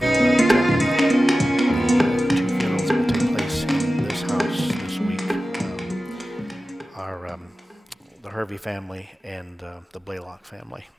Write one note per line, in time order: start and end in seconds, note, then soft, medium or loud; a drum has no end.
0.00 0.44 B1 loud
0.00 4.66 D#3 medium
0.00 4.66 C#4 medium
0.00 0.40 D#4 loud
0.00 2.28 F4 medium
0.00 4.66 A#4 loud
0.14 closed hi-hat soft
0.20 0.36 B3 medium
0.39 0.49 A#3 medium
0.39 0.82 F4 loud
0.39 closed hi-hat medium
0.50 0.57 B3 loud
0.50 finger snap medium
0.50 cross-stick loud
0.69 0.75 D#4 medium
0.69 kick loud
0.72 kick medium
0.74 kick medium
0.77 1.64 F#1 loud
0.77 1.12 D#4 loud
0.77 kick medium
0.77 closed hi-hat medium
0.99 1.05 C#4 loud
0.99 finger snap medium
1.10 1.21 B3 medium
1.10 1.72 C#4 loud
1.10 closed hi-hat medium
1.29 1.35 F#4 medium
1.29 finger snap medium
1.40 kick loud
1.40 closed hi-hat medium
1.59 1.69 B3 medium
1.59 finger snap medium
1.70 1.93 D#2 medium
1.70 1.86 A#3 medium
1.70 2.30 B3 loud
1.89 1.93 B3 loud
1.89 closed hi-hat medium
2.00 3.14 B1 loud
2.00 2.11 D#4 medium
2.00 finger snap soft
2.00 cross-stick loud
2.00 low conga loud
2.19 closed hi-hat medium
2.30 2.92 F#3 loud
2.30 2.41 C#4 loud
2.30 4.68 D#4 medium
2.30 finger snap medium
2.30 kick loud
2.49 2.55 B3 medium
2.49 closed hi-hat soft
2.60 2.71 F#4 medium
2.60 finger snap medium
2.79 closed hi-hat medium
2.90 3.50 A#3 loud
2.90 3.06 B3 medium
2.90 cross-stick loud
3.09 3.19 A#3 medium
3.09 kick loud
3.09 low conga medium
3.14 finger snap medium
3.20 4.04 F#1 loud
3.20 3.27 B3 loud
3.20 closed hi-hat medium
3.39 3.45 D#4 medium
3.39 finger snap medium
3.50 4.12 A#3 loud
3.50 closed hi-hat medium
3.69 3.75 C#4 loud
3.69 finger snap medium
3.69 finger snap soft
3.71 finger snap soft
3.76 finger snap soft
3.78 3.91 B3 medium
3.78 finger snap soft
3.78 closed hi-hat medium
3.99 4.05 F#4 medium
3.99 kick loud
4.10 4.70 F3 loud
4.10 finger snap medium
4.29 4.39 B3 medium
4.29 closed hi-hat medium
4.40 4.56 A#3 medium
4.40 finger snap medium
4.40 cross-stick loud
4.59 4.63 B3 loud
4.59 closed hi-hat medium
4.59 low conga loud
4.70 5.24 F#1 loud
4.70 9.46 F#3 medium
4.70 5.32 F#3 loud
4.70 4.81 A#3 medium
4.70 9.46 F4 medium
4.70 9.46 G#4 medium
4.70 9.46 A#4 medium
4.70 finger snap medium
4.70 kick loud
4.73 finger snap soft
4.76 finger snap soft
4.79 finger snap soft
4.86 finger snap soft
4.86 closed hi-hat soft
5.00 5.11 G#3 loud
5.19 5.25 F#3 medium
5.19 finger snap medium
5.19 closed hi-hat medium
5.30 5.92 A#3 loud
5.30 5.41 C#4 medium
5.30 cross-stick loud
5.54 finger snap medium
5.60 6.44 C#2 loud
5.60 5.76 F#3 medium
5.60 kick loud
5.60 closed hi-hat medium
5.79 5.89 F3 medium
5.79 finger snap medium
5.90 5.97 F#3 loud
5.90 6.40 B3 loud
5.90 closed hi-hat medium
6.09 6.15 A#3 medium
6.20 finger snap medium
6.20 closed hi-hat medium
6.39 6.45 G#3 loud
6.39 6.82 C#4 loud
6.39 kick loud
6.50 6.73 A#1 medium
6.50 6.61 F#3 medium
6.50 finger snap medium
6.69 6.75 C#4 medium
6.69 closed hi-hat medium
6.80 7.94 F#1 loud
6.80 8.90 F#3 medium
6.80 finger snap medium
6.80 cross-stick loud
6.80 low conga loud
6.99 7.09 F#3 medium
6.99 closed hi-hat medium
7.10 7.26 F3 medium
7.29 7.33 F#3 loud
7.29 finger snap medium
7.29 kick loud
7.29 closed hi-hat medium
7.40 7.51 A#3 medium
7.59 finger snap medium
7.59 closed hi-hat medium
7.70 7.81 G#3 loud
7.70 cross-stick loud
7.89 7.95 F#3 medium
7.89 finger snap medium
7.89 low conga medium
8.00 8.84 C#2 loud
8.00 8.11 C#4 medium
8.00 kick loud
8.00 closed hi-hat soft
8.03 closed hi-hat medium
8.06 closed hi-hat medium
8.10 closed hi-hat medium
8.16 closed hi-hat medium
8.30 8.46 F#3 medium
8.30 finger snap medium
8.30 closed hi-hat medium
8.49 8.59 F3 medium
8.60 closed hi-hat medium
8.70 finger snap medium
8.79 8.83 F#3 medium
8.90 finger snap soft
8.90 kick loud
9.00 finger snap soft
9.09 9.44 A#1 medium
9.09 9.15 F#4 loud
9.09 finger snap soft
9.09 closed hi-hat loud
9.15 finger snap soft
9.20 9.36 A#3 loud
9.20 cross-stick loud
9.39 9.49 F#4 loud
9.39 finger snap medium
9.39 low conga loud